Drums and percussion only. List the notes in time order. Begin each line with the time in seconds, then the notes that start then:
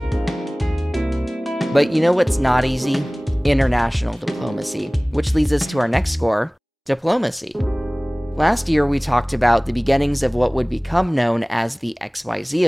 0.12 kick, closed hi-hat
0.28 snare, closed hi-hat
0.47 closed hi-hat
0.60 kick, snare, closed hi-hat
0.78 closed hi-hat
0.94 closed hi-hat
1.12 closed hi-hat
1.27 closed hi-hat
1.46 closed hi-hat
1.61 snare, closed hi-hat
1.80 closed hi-hat
1.94 snare, closed hi-hat
2.13 closed hi-hat
2.27 kick, closed hi-hat
2.48 closed hi-hat
2.61 closed hi-hat
2.78 closed hi-hat
2.94 snare, closed hi-hat
3.14 closed hi-hat
3.27 kick, closed hi-hat
3.45 kick, closed hi-hat
3.61 kick, closed hi-hat
3.79 closed hi-hat
3.94 kick, closed hi-hat
4.13 closed hi-hat
4.28 snare, closed hi-hat
4.47 closed hi-hat
4.62 closed hi-hat
4.79 closed hi-hat
4.94 kick, closed hi-hat
5.14 closed hi-hat
5.27 kick, closed hi-hat
5.45 kick, closed hi-hat
5.61 snare, closed hi-hat
5.81 closed hi-hat
5.93 kick, closed hi-hat
6.11 closed hi-hat
7.60 kick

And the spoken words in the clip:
But you know what's not easy? International diplomacy, which leads us to our next score diplomacy. Last year, we talked about the beginnings of what would become known as the XYZ